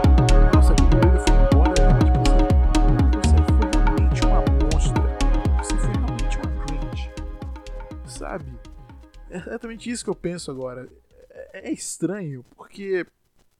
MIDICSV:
0, 0, Header, 1, 5, 480
1, 0, Start_track
1, 0, Tempo, 491803
1, 41, Time_signature, 4, 2, 24, 8
1, 12923, End_track
2, 0, Start_track
2, 0, Title_t, "Analog synth pad"
2, 0, Program_c, 0, 89
2, 0, Note_on_c, 0, 63, 92
2, 0, Note_on_c, 0, 68, 68
2, 0, Note_on_c, 0, 73, 81
2, 0, Note_on_c, 0, 78, 78
2, 4753, Note_on_c, 0, 80, 82
2, 4853, Note_on_c, 0, 72, 75
2, 4889, Note_off_c, 0, 78, 0
2, 5006, Note_off_c, 0, 73, 0
2, 11561, Note_off_c, 0, 63, 0
2, 11561, Note_off_c, 0, 68, 0
2, 11561, Note_off_c, 0, 72, 0
2, 11561, Note_off_c, 0, 80, 0
2, 12923, End_track
3, 0, Start_track
3, 0, Title_t, "Synth arpeggio sound"
3, 0, Program_c, 1, 84
3, 41, Note_on_c, 1, 61, 88
3, 115, Note_off_c, 1, 61, 0
3, 174, Note_on_c, 1, 63, 73
3, 214, Note_off_c, 1, 63, 0
3, 520, Note_on_c, 1, 63, 99
3, 550, Note_off_c, 1, 63, 0
3, 762, Note_on_c, 1, 61, 79
3, 835, Note_off_c, 1, 61, 0
3, 895, Note_on_c, 1, 63, 77
3, 934, Note_off_c, 1, 63, 0
3, 1240, Note_on_c, 1, 63, 101
3, 1270, Note_off_c, 1, 63, 0
3, 1481, Note_on_c, 1, 61, 86
3, 1555, Note_off_c, 1, 61, 0
3, 1615, Note_on_c, 1, 63, 76
3, 1654, Note_off_c, 1, 63, 0
3, 1961, Note_on_c, 1, 63, 104
3, 1991, Note_off_c, 1, 63, 0
3, 2201, Note_on_c, 1, 61, 79
3, 2275, Note_off_c, 1, 61, 0
3, 2335, Note_on_c, 1, 63, 78
3, 2374, Note_off_c, 1, 63, 0
3, 2681, Note_on_c, 1, 63, 99
3, 2711, Note_off_c, 1, 63, 0
3, 2921, Note_on_c, 1, 61, 82
3, 2995, Note_off_c, 1, 61, 0
3, 3054, Note_on_c, 1, 63, 74
3, 3094, Note_off_c, 1, 63, 0
3, 3160, Note_on_c, 1, 58, 79
3, 3210, Note_off_c, 1, 58, 0
3, 3294, Note_on_c, 1, 63, 73
3, 3334, Note_off_c, 1, 63, 0
3, 3400, Note_on_c, 1, 63, 83
3, 3475, Note_off_c, 1, 63, 0
3, 3534, Note_on_c, 1, 63, 74
3, 3573, Note_off_c, 1, 63, 0
3, 3639, Note_on_c, 1, 63, 73
3, 3690, Note_off_c, 1, 63, 0
3, 4120, Note_on_c, 1, 63, 99
3, 4150, Note_off_c, 1, 63, 0
3, 4361, Note_on_c, 1, 61, 82
3, 4435, Note_off_c, 1, 61, 0
3, 4494, Note_on_c, 1, 63, 76
3, 4534, Note_off_c, 1, 63, 0
3, 4841, Note_on_c, 1, 63, 96
3, 4871, Note_off_c, 1, 63, 0
3, 5081, Note_on_c, 1, 61, 79
3, 5155, Note_off_c, 1, 61, 0
3, 5214, Note_on_c, 1, 63, 75
3, 5254, Note_off_c, 1, 63, 0
3, 5561, Note_on_c, 1, 63, 98
3, 5591, Note_off_c, 1, 63, 0
3, 5801, Note_on_c, 1, 61, 85
3, 5875, Note_off_c, 1, 61, 0
3, 5934, Note_on_c, 1, 63, 75
3, 5974, Note_off_c, 1, 63, 0
3, 6281, Note_on_c, 1, 63, 96
3, 6310, Note_off_c, 1, 63, 0
3, 6522, Note_on_c, 1, 61, 79
3, 6595, Note_off_c, 1, 61, 0
3, 6655, Note_on_c, 1, 63, 73
3, 6694, Note_off_c, 1, 63, 0
3, 7001, Note_on_c, 1, 63, 102
3, 7031, Note_off_c, 1, 63, 0
3, 7241, Note_on_c, 1, 61, 84
3, 7315, Note_off_c, 1, 61, 0
3, 7375, Note_on_c, 1, 63, 78
3, 7414, Note_off_c, 1, 63, 0
3, 7721, Note_on_c, 1, 63, 102
3, 7751, Note_off_c, 1, 63, 0
3, 7961, Note_on_c, 1, 61, 77
3, 8035, Note_off_c, 1, 61, 0
3, 8095, Note_on_c, 1, 63, 76
3, 8134, Note_off_c, 1, 63, 0
3, 8441, Note_on_c, 1, 63, 98
3, 8470, Note_off_c, 1, 63, 0
3, 8681, Note_on_c, 1, 61, 81
3, 8755, Note_off_c, 1, 61, 0
3, 8815, Note_on_c, 1, 63, 77
3, 8854, Note_off_c, 1, 63, 0
3, 9161, Note_on_c, 1, 63, 102
3, 9190, Note_off_c, 1, 63, 0
3, 9401, Note_on_c, 1, 61, 75
3, 9475, Note_off_c, 1, 61, 0
3, 9535, Note_on_c, 1, 63, 77
3, 9574, Note_off_c, 1, 63, 0
3, 9881, Note_on_c, 1, 63, 96
3, 9910, Note_off_c, 1, 63, 0
3, 10121, Note_on_c, 1, 61, 76
3, 10195, Note_off_c, 1, 61, 0
3, 10255, Note_on_c, 1, 63, 76
3, 10294, Note_off_c, 1, 63, 0
3, 10601, Note_on_c, 1, 63, 95
3, 10631, Note_off_c, 1, 63, 0
3, 10841, Note_on_c, 1, 70, 79
3, 10891, Note_off_c, 1, 70, 0
3, 11081, Note_on_c, 1, 61, 102
3, 11111, Note_off_c, 1, 61, 0
3, 11321, Note_on_c, 1, 58, 99
3, 11370, Note_off_c, 1, 58, 0
3, 12923, End_track
4, 0, Start_track
4, 0, Title_t, "Analog synth bass"
4, 0, Program_c, 2, 38
4, 281, Note_on_c, 2, 27, 97
4, 441, Note_off_c, 2, 27, 0
4, 655, Note_on_c, 2, 27, 93
4, 721, Note_off_c, 2, 27, 0
4, 760, Note_on_c, 2, 27, 101
4, 920, Note_off_c, 2, 27, 0
4, 1241, Note_on_c, 2, 27, 107
4, 1401, Note_off_c, 2, 27, 0
4, 1720, Note_on_c, 2, 27, 84
4, 1881, Note_off_c, 2, 27, 0
4, 2201, Note_on_c, 2, 27, 100
4, 2361, Note_off_c, 2, 27, 0
4, 2575, Note_on_c, 2, 27, 92
4, 2641, Note_off_c, 2, 27, 0
4, 2680, Note_on_c, 2, 27, 101
4, 2841, Note_off_c, 2, 27, 0
4, 3160, Note_on_c, 2, 39, 101
4, 3321, Note_off_c, 2, 39, 0
4, 3640, Note_on_c, 2, 27, 78
4, 3801, Note_off_c, 2, 27, 0
4, 4121, Note_on_c, 2, 27, 97
4, 4281, Note_off_c, 2, 27, 0
4, 4494, Note_on_c, 2, 27, 90
4, 4561, Note_off_c, 2, 27, 0
4, 4600, Note_on_c, 2, 27, 100
4, 4761, Note_off_c, 2, 27, 0
4, 5081, Note_on_c, 2, 27, 99
4, 5241, Note_off_c, 2, 27, 0
4, 5561, Note_on_c, 2, 27, 79
4, 5721, Note_off_c, 2, 27, 0
4, 6040, Note_on_c, 2, 27, 98
4, 6201, Note_off_c, 2, 27, 0
4, 6413, Note_on_c, 2, 27, 90
4, 6480, Note_off_c, 2, 27, 0
4, 6519, Note_on_c, 2, 27, 104
4, 6680, Note_off_c, 2, 27, 0
4, 7000, Note_on_c, 2, 27, 100
4, 7161, Note_off_c, 2, 27, 0
4, 7480, Note_on_c, 2, 27, 80
4, 7640, Note_off_c, 2, 27, 0
4, 7961, Note_on_c, 2, 27, 93
4, 8121, Note_off_c, 2, 27, 0
4, 8334, Note_on_c, 2, 27, 87
4, 8401, Note_off_c, 2, 27, 0
4, 8440, Note_on_c, 2, 27, 100
4, 8601, Note_off_c, 2, 27, 0
4, 8920, Note_on_c, 2, 27, 102
4, 9081, Note_off_c, 2, 27, 0
4, 9401, Note_on_c, 2, 27, 84
4, 9561, Note_off_c, 2, 27, 0
4, 9880, Note_on_c, 2, 27, 95
4, 10041, Note_off_c, 2, 27, 0
4, 10254, Note_on_c, 2, 27, 90
4, 10321, Note_off_c, 2, 27, 0
4, 10360, Note_on_c, 2, 27, 96
4, 10521, Note_off_c, 2, 27, 0
4, 10840, Note_on_c, 2, 27, 102
4, 11001, Note_off_c, 2, 27, 0
4, 11321, Note_on_c, 2, 39, 89
4, 11481, Note_off_c, 2, 39, 0
4, 12923, End_track
5, 0, Start_track
5, 0, Title_t, "Drums"
5, 40, Note_on_c, 9, 36, 122
5, 138, Note_off_c, 9, 36, 0
5, 176, Note_on_c, 9, 45, 96
5, 273, Note_off_c, 9, 45, 0
5, 280, Note_on_c, 9, 42, 90
5, 377, Note_off_c, 9, 42, 0
5, 520, Note_on_c, 9, 36, 122
5, 618, Note_off_c, 9, 36, 0
5, 760, Note_on_c, 9, 36, 60
5, 760, Note_on_c, 9, 42, 96
5, 858, Note_off_c, 9, 36, 0
5, 858, Note_off_c, 9, 42, 0
5, 895, Note_on_c, 9, 45, 83
5, 993, Note_off_c, 9, 45, 0
5, 1000, Note_on_c, 9, 36, 120
5, 1001, Note_on_c, 9, 77, 85
5, 1098, Note_off_c, 9, 36, 0
5, 1098, Note_off_c, 9, 77, 0
5, 1240, Note_on_c, 9, 42, 96
5, 1338, Note_off_c, 9, 42, 0
5, 1480, Note_on_c, 9, 36, 127
5, 1578, Note_off_c, 9, 36, 0
5, 1615, Note_on_c, 9, 77, 58
5, 1712, Note_off_c, 9, 77, 0
5, 1721, Note_on_c, 9, 42, 97
5, 1818, Note_off_c, 9, 42, 0
5, 1855, Note_on_c, 9, 45, 94
5, 1952, Note_off_c, 9, 45, 0
5, 1960, Note_on_c, 9, 36, 117
5, 2058, Note_off_c, 9, 36, 0
5, 2095, Note_on_c, 9, 45, 88
5, 2193, Note_off_c, 9, 45, 0
5, 2201, Note_on_c, 9, 42, 92
5, 2298, Note_off_c, 9, 42, 0
5, 2441, Note_on_c, 9, 36, 123
5, 2538, Note_off_c, 9, 36, 0
5, 2681, Note_on_c, 9, 42, 95
5, 2778, Note_off_c, 9, 42, 0
5, 2815, Note_on_c, 9, 45, 78
5, 2913, Note_off_c, 9, 45, 0
5, 2920, Note_on_c, 9, 36, 118
5, 3018, Note_off_c, 9, 36, 0
5, 3160, Note_on_c, 9, 36, 60
5, 3161, Note_on_c, 9, 42, 96
5, 3258, Note_off_c, 9, 36, 0
5, 3258, Note_off_c, 9, 42, 0
5, 3400, Note_on_c, 9, 36, 122
5, 3498, Note_off_c, 9, 36, 0
5, 3535, Note_on_c, 9, 77, 56
5, 3632, Note_off_c, 9, 77, 0
5, 3640, Note_on_c, 9, 42, 89
5, 3738, Note_off_c, 9, 42, 0
5, 3776, Note_on_c, 9, 77, 81
5, 3873, Note_off_c, 9, 77, 0
5, 3881, Note_on_c, 9, 36, 117
5, 3978, Note_off_c, 9, 36, 0
5, 4016, Note_on_c, 9, 45, 84
5, 4113, Note_off_c, 9, 45, 0
5, 4120, Note_on_c, 9, 42, 86
5, 4218, Note_off_c, 9, 42, 0
5, 4360, Note_on_c, 9, 36, 113
5, 4458, Note_off_c, 9, 36, 0
5, 4601, Note_on_c, 9, 36, 58
5, 4601, Note_on_c, 9, 42, 95
5, 4698, Note_off_c, 9, 36, 0
5, 4699, Note_off_c, 9, 42, 0
5, 4736, Note_on_c, 9, 45, 77
5, 4834, Note_off_c, 9, 45, 0
5, 4841, Note_on_c, 9, 36, 112
5, 4842, Note_on_c, 9, 77, 79
5, 4938, Note_off_c, 9, 36, 0
5, 4940, Note_off_c, 9, 77, 0
5, 5081, Note_on_c, 9, 42, 91
5, 5178, Note_off_c, 9, 42, 0
5, 5321, Note_on_c, 9, 36, 116
5, 5418, Note_off_c, 9, 36, 0
5, 5456, Note_on_c, 9, 77, 54
5, 5554, Note_off_c, 9, 77, 0
5, 5560, Note_on_c, 9, 42, 92
5, 5658, Note_off_c, 9, 42, 0
5, 5696, Note_on_c, 9, 45, 88
5, 5793, Note_off_c, 9, 45, 0
5, 5801, Note_on_c, 9, 36, 110
5, 5898, Note_off_c, 9, 36, 0
5, 5935, Note_on_c, 9, 45, 84
5, 6033, Note_off_c, 9, 45, 0
5, 6041, Note_on_c, 9, 42, 88
5, 6139, Note_off_c, 9, 42, 0
5, 6280, Note_on_c, 9, 36, 110
5, 6378, Note_off_c, 9, 36, 0
5, 6521, Note_on_c, 9, 42, 91
5, 6619, Note_off_c, 9, 42, 0
5, 6656, Note_on_c, 9, 45, 77
5, 6753, Note_off_c, 9, 45, 0
5, 6760, Note_on_c, 9, 36, 106
5, 6858, Note_off_c, 9, 36, 0
5, 7000, Note_on_c, 9, 36, 56
5, 7001, Note_on_c, 9, 42, 86
5, 7098, Note_off_c, 9, 36, 0
5, 7099, Note_off_c, 9, 42, 0
5, 7240, Note_on_c, 9, 36, 113
5, 7338, Note_off_c, 9, 36, 0
5, 7375, Note_on_c, 9, 77, 54
5, 7473, Note_off_c, 9, 77, 0
5, 7481, Note_on_c, 9, 42, 84
5, 7579, Note_off_c, 9, 42, 0
5, 7615, Note_on_c, 9, 77, 72
5, 7712, Note_off_c, 9, 77, 0
5, 7721, Note_on_c, 9, 36, 105
5, 7818, Note_off_c, 9, 36, 0
5, 7854, Note_on_c, 9, 45, 91
5, 7952, Note_off_c, 9, 45, 0
5, 7961, Note_on_c, 9, 42, 84
5, 8059, Note_off_c, 9, 42, 0
5, 8201, Note_on_c, 9, 36, 114
5, 8298, Note_off_c, 9, 36, 0
5, 8441, Note_on_c, 9, 36, 53
5, 8442, Note_on_c, 9, 42, 84
5, 8538, Note_off_c, 9, 36, 0
5, 8539, Note_off_c, 9, 42, 0
5, 8575, Note_on_c, 9, 45, 76
5, 8672, Note_off_c, 9, 45, 0
5, 8681, Note_on_c, 9, 36, 100
5, 8681, Note_on_c, 9, 77, 75
5, 8779, Note_off_c, 9, 36, 0
5, 8779, Note_off_c, 9, 77, 0
5, 8922, Note_on_c, 9, 42, 85
5, 9020, Note_off_c, 9, 42, 0
5, 9161, Note_on_c, 9, 36, 113
5, 9259, Note_off_c, 9, 36, 0
5, 9295, Note_on_c, 9, 77, 52
5, 9392, Note_off_c, 9, 77, 0
5, 9401, Note_on_c, 9, 42, 84
5, 9499, Note_off_c, 9, 42, 0
5, 9535, Note_on_c, 9, 45, 87
5, 9632, Note_off_c, 9, 45, 0
5, 9641, Note_on_c, 9, 36, 107
5, 9739, Note_off_c, 9, 36, 0
5, 9775, Note_on_c, 9, 45, 90
5, 9873, Note_off_c, 9, 45, 0
5, 9881, Note_on_c, 9, 42, 83
5, 9979, Note_off_c, 9, 42, 0
5, 10121, Note_on_c, 9, 36, 109
5, 10218, Note_off_c, 9, 36, 0
5, 10361, Note_on_c, 9, 42, 84
5, 10458, Note_off_c, 9, 42, 0
5, 10496, Note_on_c, 9, 45, 77
5, 10593, Note_off_c, 9, 45, 0
5, 10601, Note_on_c, 9, 36, 106
5, 10698, Note_off_c, 9, 36, 0
5, 10840, Note_on_c, 9, 42, 84
5, 10841, Note_on_c, 9, 36, 58
5, 10938, Note_off_c, 9, 36, 0
5, 10938, Note_off_c, 9, 42, 0
5, 10974, Note_on_c, 9, 42, 33
5, 11072, Note_off_c, 9, 42, 0
5, 11080, Note_on_c, 9, 36, 117
5, 11178, Note_off_c, 9, 36, 0
5, 11216, Note_on_c, 9, 77, 52
5, 11313, Note_off_c, 9, 77, 0
5, 11321, Note_on_c, 9, 42, 85
5, 11418, Note_off_c, 9, 42, 0
5, 11455, Note_on_c, 9, 77, 71
5, 11553, Note_off_c, 9, 77, 0
5, 12923, End_track
0, 0, End_of_file